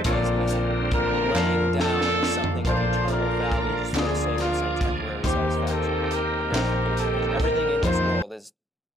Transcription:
Already playing: french horn section C5
0.04 fingered electric bass A#1, grand piano A#2 A#3 F4 A4 C#5, tonewheel organ D3 A#3 C4, french horn section F3 D4 F4, kick, closed hi-hat
0.13 grand piano D5
0.48 closed hi-hat
0.91 horn section D4 F4 A#4, kick, closed hi-hat
1.34 fingered electric bass F2, grand piano A#3 F4 F5 A5, snare, clap
1.79 tonewheel organ D3 C4 A4, horn section D4 F4 A4, snare
2.01 snare
2.23 snare
2.44 floor tom
2.65 fingered electric bass A#1, grand piano A#2 A#3 F4 C5 A5, tonewheel organ F3 A#3 D4 F4, horn section F4 A4 C5, kick, closed hi-hat
2.74 grand piano D5
3.08 horn section D4 F4 A#4, closed hi-hat
3.52 kick, closed hi-hat
3.93 fingered electric bass D2, grand piano D3 A#3 F4 G#4 D5, tonewheel organ F3 A#3 D4 G#4, horn section F4, clap, closed hi-hat
3.97 horn section G#4, snare
4.38 horn section F4, snare, closed hi-hat
4.81 kick, closed hi-hat
5.23 fingered electric bass D#2, grand piano D#3 A#3 D#4 G4 C5, tonewheel organ D#3 A#3 C4 F#4, horn section A#3 C4, kick, closed hi-hat
5.27 horn section G4, tonewheel organ G4
5.67 horn section A4, closed hi-hat
6.11 horn section G4 A#4, closed hi-hat
6.52 fingered electric bass A#1, grand piano A#3 D#4 G4 C5, clap, closed hi-hat
6.56 snare
6.97 horn section A4, closed hi-hat
7.40 horn section A#4, kick, closed hi-hat
7.81 fingered electric bass F2, tonewheel organ D#3 A#3 C4 E4, grand piano A#3 D#4 F4 C5, horn section D#4 C5, kick, closed hi-hat
7.88 tonewheel organ F4

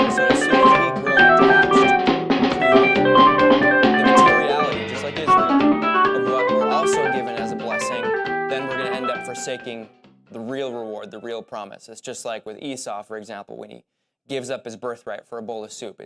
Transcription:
Already playing: fingered electric bass D2, nylon-string guitar G3 C4
0.07 nylon-string guitar F#4, muted clean electric guitar stroke, low conga
0.17 clean electric guitar C5
0.30 nylon-string guitar A2, fingered electric bass D3, kick, snare, maracas
0.41 clean electric guitar D5
0.50 nylon-string guitar G4, clean electric guitar C5, snare, maracas
0.63 clean electric guitar C6, snare, low conga
0.71 nylon-string guitar C3, clean electric guitar D5, kick, maracas
0.96 low conga, maracas
1.07 clean electric guitar D5, high conga
1.17 nylon-string guitar E2 F#4, fingered electric bass E2, clean electric guitar G5, kick, maracas
1.29 clean electric guitar E5
1.39 fingered electric bass E2, nylon-string guitar B3, clean electric guitar G4, snare, high conga, maracas
1.50 clean electric guitar G5, high conga
1.62 nylon-string guitar E3 G3, kick, maracas
1.71 clean electric guitar G4, high conga
1.75 snare
1.83 nylon-string guitar F#4, clean electric guitar G5, high conga, low conga, maracas
1.98 snare
2.05 nylon-string guitar B2, fingered electric bass E3, kick, snare, maracas
2.30 nylon-string guitar B3, snare
2.39 snare, low conga
2.50 nylon-string guitar E3 F#4, kick, maracas
2.62 clean electric guitar E5
2.72 clean electric guitar G4, snare, low conga, maracas
2.83 clean electric guitar G5, high conga
2.95 fingered electric bass C2, nylon-string guitar C3 G3 D4 G4, kick, maracas
3.05 clean electric guitar C5
3.15 fingered electric bass C2, nylon-string guitar G4, clean electric guitar C6, snare, high conga, maracas
3.27 clean electric guitar D5, high conga
3.38 nylon-string guitar G3 D4, clean electric guitar C5, kick, maracas
3.50 clean electric guitar C6, snare
3.61 nylon-string guitar G4, clean electric guitar D5, high conga, low conga, maracas
3.71 clean electric guitar C5
3.82 fingered electric bass D2, nylon-string guitar F#4, muted nylon-string guitar stroke, kick, snare, maracas
3.94 clean electric guitar D5
4.04 nylon-string guitar F#4, clean electric guitar C5, snare, maracas
4.15 clean electric guitar C6, snare, low conga
4.26 nylon-string guitar A3 C4, clean electric guitar D5, kick, maracas
4.49 nylon-string guitar A4, maracas
4.59 clean electric guitar D5, snare, high conga
4.70 fingered electric bass G1, nylon-string guitar G2, kick, crash, maracas
4.94 cross-stick, closed hi-hat, maracas
5.06 closed hi-hat
5.15 nylon-string guitar D3, kick, closed hi-hat, maracas
5.27 clean electric guitar F#4, cross-stick, high conga
5.36 nylon-string guitar B3, clean electric guitar E4, closed hi-hat, low conga, maracas
5.49 clean electric guitar C#4, nylon-string guitar D4, closed hi-hat
5.59 fingered electric bass D2, nylon-string guitar G2 G4, clean electric guitar D4, kick, cross-stick, closed hi-hat, maracas
5.72 clean electric guitar D#4, high conga
5.81 nylon-string guitar D4, clean electric guitar E4, cross-stick, closed hi-hat, maracas
5.94 clean electric guitar F#4, closed hi-hat
6.02 nylon-string guitar B2, clean electric guitar G4, kick, closed hi-hat, maracas
6.16 high conga
6.25 nylon-string guitar C3, cross-stick, closed hi-hat, low conga, maracas
6.38 clean electric guitar B4, closed hi-hat
6.48 fingered electric bass D2, nylon-string guitar D3, clean electric guitar C5, kick, closed hi-hat, maracas
6.61 clean electric guitar A4
6.70 clean electric guitar F#4, cross-stick, closed hi-hat, maracas
6.83 clean electric guitar G4, closed hi-hat
6.92 nylon-string guitar G3, clean electric guitar A4, kick, closed hi-hat, maracas
7.03 clean electric guitar G5, cross-stick, high conga
7.14 nylon-string guitar G4, closed hi-hat, low conga, maracas
7.27 closed hi-hat
7.37 fingered electric bass A1, nylon-string guitar A2 G4, kick, cross-stick, closed hi-hat, maracas
7.49 high conga
7.59 nylon-string guitar G4, cross-stick, closed hi-hat, maracas
7.71 clean electric guitar D5, closed hi-hat
7.81 nylon-string guitar G3, clean electric guitar C5, kick, closed hi-hat, maracas
7.92 clean electric guitar B4, high conga
8.03 clean electric guitar A4, closed hi-hat, low conga, maracas
8.14 clean electric guitar G4, closed hi-hat
8.25 nylon-string guitar E2, fingered electric bass E2, clean electric guitar G4, kick, closed hi-hat, maracas
8.49 cross-stick, closed hi-hat, maracas
8.59 clean electric guitar E4, closed hi-hat
8.70 nylon-string guitar E3, clean electric guitar E4, kick, closed hi-hat, maracas
8.81 clean electric guitar G4, cross-stick, high conga
8.91 nylon-string guitar B3, clean electric guitar B4, closed hi-hat, low conga, maracas
9.04 clean electric guitar E5, closed hi-hat
9.13 fingered electric bass B1, nylon-string guitar B2 G4, clean electric guitar G5, kick, cross-stick, closed hi-hat, maracas
9.27 high conga
9.37 nylon-string guitar B3, cross-stick, closed hi-hat, maracas
9.49 closed hi-hat
9.59 nylon-string guitar A2, kick, closed hi-hat, maracas
9.72 high conga
9.80 nylon-string guitar B2, cross-stick, closed hi-hat, low conga, maracas
9.94 closed hi-hat
10.03 fingered electric bass C2, nylon-string guitar C3, kick, closed hi-hat, maracas
10.26 cross-stick, closed hi-hat, high conga, maracas
10.38 closed hi-hat
10.48 nylon-string guitar G3, kick, closed hi-hat, maracas
10.60 clean electric guitar D4, cross-stick, high conga
10.71 nylon-string guitar D4, clean electric guitar E4, closed hi-hat, low conga, maracas
10.82 clean electric guitar F#4, closed hi-hat
10.92 nylon-string guitar G2 D4, fingered electric bass G2, clean electric guitar G4, kick, cross-stick, closed hi-hat, maracas
11.04 clean electric guitar B4, high conga
11.15 nylon-string guitar G4, clean electric guitar E5, cross-stick, closed hi-hat, high conga, maracas
11.27 clean electric guitar C#5, closed hi-hat
11.36 nylon-string guitar G3, clean electric guitar D5, kick, closed hi-hat, maracas
11.51 high conga
11.59 closed hi-hat, low conga, maracas
11.73 closed hi-hat

